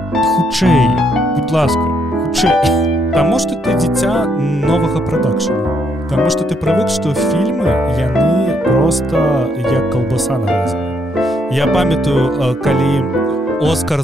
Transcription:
grand piano
Already playing: E5
0.12 A3 C4 E4 A5
0.62 B1 B2 A5
0.98 G#5
1.11 A3 B3 D4
1.16 F#5
1.62 E2 G#3
1.68 B5
2.12 G#3 D4 E4
2.38 F#5
2.46 B4 D5 G5
2.63 E2 E3
3.13 E3 G3 D4 G4 B4 E5
3.64 B1 B2 G4 B4 D5
3.96 C5
4.14 E3 G3 D4 G4 B4
4.63 A1 E4 A4
4.67 C4
5.13 G3 A3 B3 C4 B4
5.47 D#4 F#4 C5
5.65 D2
6.13 F#3 C4 D4 D#4 F#4 C5
6.18 D#5
6.66 G2 A4 B4 E5
7.15 G3 A3 B3 E4 A4 B4 D5
7.59 C5
7.65 D2 A4 B4 D5
8.14 G3 A3 B3 E4 E5
8.48 D5
8.61 E3 A#4 C5
8.65 C2 E4 G4
9.15 A#3 C4 C#4 E4 A#4 C#5
9.64 G1 E4 A#4 C#5
10.15 A#3 C4 C#4 E4
10.47 A4 D5 F5
10.65 F2
11.14 A3 D4 F4 A4 C5 E5
11.61 C2 C3 C#5
11.67 A4 D5
12.10 A3 D4 A#4
12.14 D4 F4 B4
12.61 G4
12.65 F#2 F#3 C4 E4 A4
13.13 A3 E4 F#4 B4
13.47 D#4 A4 C5
13.65 F2

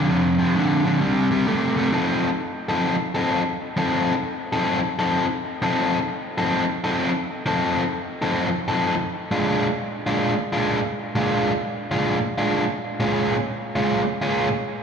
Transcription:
overdriven electric guitar
0.09 F2 C3
0.38 F2 C3
0.55 F2 D3
0.84 F2 D3
1.01 C3 G3
1.31 C3 G3
1.47 C3 A3
1.77 C3 A3
1.92 F3 C4 D#4 A4
2.69 F3 C4 D#4 A4
3.15 F3 C4 D#4 A4
3.77 F3 C4 D#4 A4
4.53 F3 C4 D#4 A4
4.99 F3 C4 D#4 A4
5.62 F3 C4 D#4 A4
6.38 F3 C4 D#4 A4
6.84 F3 C4 D#4 A4
7.46 F3 C4 D#4 A4
8.22 F3 C4 D#4 A4
8.68 F3 C4 D#4 A4
9.31 A#2 G#3 D4 F4
10.07 A#2 G#3 D4 F4
10.53 A#2 G#3 D4 F4
11.15 A#2 G#3 D4 F4
11.91 A#2 G#3 D4 F4
12.38 A#2 G#3 D4 F4
13.00 A#2 G#3 C#4 F4
13.76 A#2 G#3 C#4 F4
14.22 A#2 G#3 C#4 F4

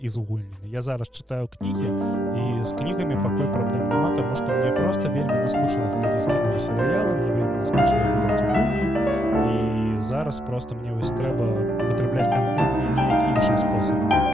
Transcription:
grand piano
1.61 G2
1.75 G4
1.88 D4
2.01 A#3
2.14 G4
2.27 D4
2.39 D3
2.52 G4
2.65 D4
2.77 A#3
2.89 G4
3.02 D4
3.14 G2
3.28 G4
3.40 D4
3.53 A#3
3.66 G4
3.80 D4
3.91 D3 A#4
4.06 G4
4.22 D4
4.35 A#3
4.49 G4 C5
4.64 D4
4.76 G2 D5
4.91 G4
5.05 D4
5.18 A#3
5.29 G4 D#5
5.43 D4
5.54 D3 F5
5.68 G4
5.81 D4
5.93 A#3
6.03 G4 D#5
6.18 D4
6.27 A#1 D5
6.44 G4
6.56 D4
6.68 A#3
6.79 G4 C5
6.93 D4
7.04 A#2
7.16 G4
7.29 D4
7.41 A#3
7.54 G4
7.66 D4
7.74 C2
7.78 F5
7.92 G#4
8.05 D#4
8.18 G#3
8.29 G#4 D#5
8.43 D#4
8.49 F#5
8.54 C#2 E5
8.69 G4
8.81 E4
8.95 A#3 D5
9.07 G4 C#5
9.23 E4
9.32 D2 A3 D4 F#4 A4
11.02 A#1
11.16 G4
11.30 D4
11.43 G3
11.56 G4
11.69 D4
11.79 A#2 D5
11.94 G4
12.08 D4
12.19 G3 F5
12.32 G4 G5
12.47 D4
12.58 C2 A5
12.73 D#4
12.85 A3
12.98 G3 G5
13.10 D#4 F5
13.24 A3
13.36 G2 D#5
13.49 D#4
13.62 A3
13.75 G3
13.88 D#4
14.01 A3
14.11 D2 G5
14.26 D4

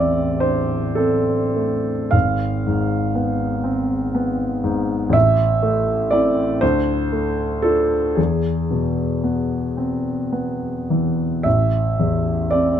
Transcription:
grand piano
Already playing: A1 E2 C4 D5 E5
0.40 D4 C5
0.95 C4 A4
1.56 A3
2.11 G#1 F5
2.67 G#2
3.15 B3
3.64 C4
4.15 B3
4.64 G#2
5.09 A1 E5
5.63 A3
6.11 C4 E4 D5
6.61 D2 C5
7.12 A3
7.62 D4 F4 A4
8.16 E2 G#4
8.70 B2
9.24 B3
9.77 C4
10.33 B3
10.90 E3
11.43 A1 E5
11.99 E2
12.51 C4 D5

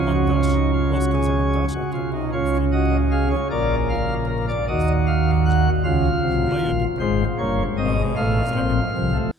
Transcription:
pipe organ
Already playing: C#2 C#3 F4 C#5
0.13 F#4
0.33 F4
0.53 D#4
0.73 F4
0.94 F#4
1.14 G#4
1.74 F#4
1.93 F4
2.13 D#4
2.32 C#2 C#3 F4 C#5
2.72 F#4 D#5
3.11 G#4 F5
3.31 C#5
3.50 A#1 A#2 A#4 D5
3.89 F5
4.29 A#4
4.48 D5
4.68 D#2 D#3 F#4 D#5
5.07 F5
5.45 F#5
5.84 C#2 C#3 F4 F5
6.22 C2 C3
6.61 A#1 A#2
7.00 G#1 G#2 G#3 C5
7.38 G1 G2 A#3 C#5
7.77 G#1 G#2 C4 D#5
7.97 G#3
8.16 A1 A2 A3 F5
8.55 A#1 A#2 C4
8.94 C2 C3 F3
9.14 A3

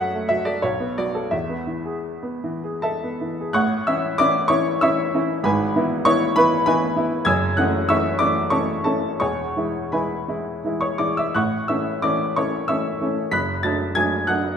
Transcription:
upright piano
Already playing: F#2 F#3 A3 A4 C#5 E5 F#5
0.14 A3
0.29 F#3 E5
0.45 A4 D5
0.62 B1 C#5
0.80 B3
0.98 F#3 D5
1.15 A4
1.31 E2 E5
1.49 B3
1.67 E3
1.86 G#4
2.23 B3
2.44 E3
2.64 G#4
2.82 A4 E5 A5
3.04 B3
3.21 E3
3.40 G#4
3.53 A1 A2 F#5 C#6 F#6
3.87 E3 C#4 E4 E5 E6
4.18 E3 C#4 E4 D5 D6
4.48 E3 C#4 E4 C#5 C#6
4.81 E3 C#4 E4 E5 C#6 E6
5.14 E3 C#4 E4
5.44 G#1 G#2 B4 G#5 B5
5.76 E3 B3 E4
6.05 E3 B3 E4 C#5 C#6
6.36 E3 B3 E4 B4 B5
6.66 E3 B3 E4 B4 G#5 B5
6.96 E3 B3 E4
7.25 F#1 F#2 G#5 E6 G#6
7.57 E3 A3 C#4 F#5 F#6
7.89 E3 A3 C#4 E5 C#6 E6
8.19 E3 A3 C#4 D5 D6
8.50 E3 A3 C#4 C#5 A5 C#6
8.84 E3 A3 C#4 A4 A5
9.20 E1 E2 C#5 G#5 C#6
9.57 E3 G#3 E4
9.92 E3 G#3 E4 B4 G#5 B5
10.28 E3 G#3 E4
10.64 E3 G#3 E4
10.81 C#5 C#6
10.98 E3 G#3 E4 D5 D6
11.17 E5 E6
11.35 A1 A2 F#5 C#6 F#6
11.68 E3 A3 C#4 E5 E6
12.02 E3 A3 C#4 D5 D6
12.36 E3 A3 C#4 C#5 C#6
12.68 E3 A3 C#4 E5 C#6 E6
13.01 E3 A3 C#4
13.31 F#1 F#2 B5 F#6 B6
13.63 F#3 A3 D4 A5 A6
13.95 F#3 A3 D4 G#5 G#6
14.27 F#3 A3 D4 F#5 F#6

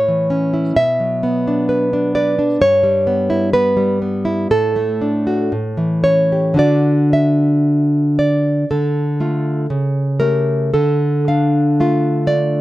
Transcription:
nylon-string guitar
Already playing: A2 C#5
0.08 E3
0.30 C#4
0.54 E4
0.76 B2 E5
1.00 F#3
1.23 B3
1.47 D4
1.69 B4
1.93 D4
2.15 B4 D5
2.39 D4
2.61 G2 C#5
2.83 G3
3.07 B3
3.30 E4
3.53 B3 B4
3.77 G3
4.02 B3
4.25 E4
4.51 A2 A4
4.76 A3
5.02 D4
5.27 F#4
5.52 A2
5.77 E3
6.04 C#4 C#5
6.32 G4
6.54 D3 D4 F#4
6.59 D5
7.13 E5
8.19 D5
8.71 D3 A4
9.20 A3 F4
9.70 C#3
10.20 A3 G4 A#4
10.74 D3 A4
11.28 D4 F5
11.80 A3 F4
12.27 A3 D5

